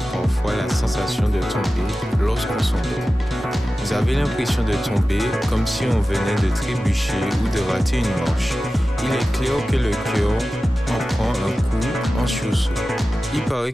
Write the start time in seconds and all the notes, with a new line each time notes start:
Already playing: A3 B3 D4 F#4 C#5 F#5
0.00 B2, muted clean electric guitar stroke, open hi-hat
0.13 B2, cross-stick, closed hi-hat
0.24 B1, kick, closed hi-hat
0.36 A3 B3 C#4 D4 G#5, closed hi-hat
0.47 B2 D4 A4 C#5, open hi-hat
0.60 B2, closed hi-hat
0.71 B1 A3 B3 C#4 D4 F#4, kick, clap, closed hi-hat
0.84 D4 A4 C#5, closed hi-hat
0.94 B2 A3 B3 C#4 D4 F#4, open hi-hat
1.08 B2, closed hi-hat
1.18 A1, kick, closed hi-hat
1.31 C#4 G#4 B4, closed hi-hat
1.42 A2 A3 B3 C#4 E4 G#4, open hi-hat
1.54 A2 A3 B3 C#4 E4 G#4, closed hi-hat
1.65 A1, kick, clap, closed hi-hat
1.78 A3 B3 C#4 E4, muted clean electric guitar stroke, cross-stick, closed hi-hat
1.89 A2, muted clean electric guitar stroke, open hi-hat
2.02 A2, cross-stick
2.13 A1, kick, closed hi-hat
2.26 closed hi-hat
2.36 A2 A3 B3 C#4 E4 G#4 B4, open hi-hat
2.49 A2 A3 B3 C#4 E4 G#4, closed hi-hat
2.59 A1, kick, clap, closed hi-hat
2.73 A3 B3 C#4 E4 G#4 B4, closed hi-hat
2.83 B2 D4 A4 C#5, open hi-hat
2.97 B2, closed hi-hat
3.07 B1, kick, closed hi-hat
3.20 D4 A4 C#5, cross-stick, closed hi-hat
3.31 B2 A3 B3 C#4 D4 F#4, open hi-hat
3.43 B2 A3 B3 C#4 D4 F#4
3.54 B1, kick, clap, closed hi-hat
3.67 A3 B3 D4 F#4 C#5, muted clean electric guitar stroke, cross-stick, closed hi-hat
3.78 B2, muted clean electric guitar stroke, open hi-hat
3.91 B2, cross-stick
4.02 B1, kick, closed hi-hat
4.14 A3 B3 C#4 D4 G#5, closed hi-hat
4.25 B2 D4 A4 C#5, open hi-hat
4.38 B2, closed hi-hat
4.48 B1 A3 B3 C#4 D4 F#4, kick, clap, closed hi-hat
4.62 D4 A4 C#5, closed hi-hat
4.72 B2 A3 B3 C#4 D4 F#4, open hi-hat
4.86 B2
4.96 A1 B3 C#5, kick, closed hi-hat, shaker
5.09 C#4 G#4 B4, closed hi-hat, shaker
5.19 A2 A3 B3 C#4 E4 G#4, open hi-hat, shaker
5.32 A2 A3 B3 C#4 E4 G#4, closed hi-hat, shaker
5.43 A1, kick, clap, closed hi-hat, shaker
5.55 A3 B3 C#4 E4, muted clean electric guitar stroke, cross-stick, closed hi-hat, shaker
5.67 A2, muted clean electric guitar stroke, open hi-hat, shaker
5.80 A2, cross-stick, closed hi-hat, shaker
5.91 A1, kick, closed hi-hat, shaker
6.04 closed hi-hat, shaker
6.14 A2 A3 B3 C#4 E4 G#4 B4, open hi-hat, shaker
6.27 A2 A3 B3 C#4 E4 G#4, closed hi-hat, shaker
6.38 A1, kick, clap, closed hi-hat, shaker
6.50 A3 B3 C#4 E4 G#4 B4, closed hi-hat, shaker
6.61 B2 D4 A4 C#5, open hi-hat, shaker
6.75 B2, closed hi-hat, shaker
6.85 B1, kick, closed hi-hat, shaker
6.98 D4 A4 C#5, closed hi-hat, shaker
7.08 B2 A3 B3 C#4 D4 F#4, open hi-hat, shaker
7.21 B2 A3 B3 C#4 D4 F#4, closed hi-hat, shaker
7.32 B1, kick, clap, closed hi-hat, shaker
7.45 A3 B3 D4 F#4 C#5, muted clean electric guitar stroke, cross-stick, closed hi-hat, shaker
7.56 B2, muted clean electric guitar stroke, open hi-hat, shaker
7.69 B2, cross-stick, shaker
7.80 B1, kick, closed hi-hat, shaker
7.92 A3 B3 C#4 D4 G#5, closed hi-hat, shaker
8.03 B2 D4 A4 C#5, open hi-hat, shaker
8.16 B2, closed hi-hat, shaker
8.27 B1 A3 B3 C#4 D4 F#4, kick, clap, closed hi-hat, shaker
8.40 D4 A4 C#5, closed hi-hat, shaker
8.50 B2 A3 B3 C#4 D4 F#4, open hi-hat, shaker
8.64 B2, closed hi-hat, shaker
8.74 A1, kick, closed hi-hat, shaker
8.87 C#4 G#4 B4, closed hi-hat, shaker
8.97 A2 A3 B3 C#4 E4 G#4, open hi-hat, shaker
9.11 A2 A3 B3 C#4 E4 G#4, closed hi-hat, shaker
9.21 A1, kick, clap, closed hi-hat, shaker
9.34 A3 B3 C#4 E4, muted clean electric guitar stroke, cross-stick, closed hi-hat, shaker
9.45 A2, muted clean electric guitar stroke, open hi-hat, shaker
9.58 A2, cross-stick, shaker
9.69 A1, kick, closed hi-hat, shaker
9.82 closed hi-hat, shaker
9.92 A2 A3 B3 C#4 E4 G#4 B4, open hi-hat, shaker
10.05 A2 A3 B3 C#4 E4 G#4, closed hi-hat, shaker
10.16 A1, kick, clap, closed hi-hat, shaker
10.29 A3 B3 C#4 E4 G#4 B4, closed hi-hat, shaker
10.39 B2 D4 A4 C#5, open hi-hat, shaker
10.53 B2, shaker
10.63 B1, kick, closed hi-hat, shaker
10.76 D4 A4 C#5, closed hi-hat, shaker
10.86 B2 A3 B3 C#4 D4 F#4, open hi-hat, shaker
10.99 B2 A3 B3 C#4 D4 F#4, closed hi-hat, shaker
11.10 B1, kick, clap, closed hi-hat, shaker
11.23 A3 B3 D4 F#4 C#5, muted clean electric guitar stroke, cross-stick, closed hi-hat, shaker
11.34 B2, muted clean electric guitar stroke, open hi-hat, shaker
11.47 B2, cross-stick, shaker
11.58 B1, kick, closed hi-hat, swell, shaker
11.70 A3 B3 C#4 D4 G#4, closed hi-hat, shaker
11.81 B2 D4 A4 C#5, open hi-hat, shaker
11.94 B2 A3 B3 C#4 D4 E4, closed hi-hat, shaker
12.04 B1, kick, clap, closed hi-hat, shaker
12.18 A3 B3 C#4 D4 A4 C#5, closed hi-hat, shaker
12.29 B2, open hi-hat, shaker
12.42 B2, closed hi-hat, shaker
12.52 A1 B3 B4, kick, closed hi-hat, shaker
12.65 C#4 G#4 B4, closed hi-hat, shaker
12.76 A2 A3 B3 C#4 E4 G#4, open hi-hat, shaker
12.89 A2 A3 B3 C#4 E4 G#4, shaker
12.99 A1, kick, clap, closed hi-hat, shaker
13.12 A3 B3 C#4 E4, muted clean electric guitar stroke, cross-stick, closed hi-hat, shaker
13.23 A2, muted clean electric guitar stroke, open hi-hat, shaker
13.36 A2, cross-stick, shaker
13.47 A1, kick, closed hi-hat, shaker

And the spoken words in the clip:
parfois la sensation de tomber lorsqu'on s'endort. Vous avez l'impression de tomber comme si on venait de trébucher ou de rater une marche. Il est clair que le cœur en prend un coup en sursaut. Il paraît